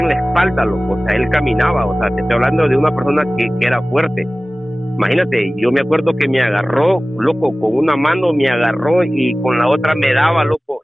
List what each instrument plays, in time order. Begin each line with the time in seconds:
Already playing: synth drone B1 B3 B4, ambient pad B2 F#3 E4 A4 F#5
3.38 synth drone B3 B4
4.02 ambient pad D#4
5.29 ambient pad C#5
9.55 ambient pad A2
9.74 ambient pad F#4
10.03 ambient pad A3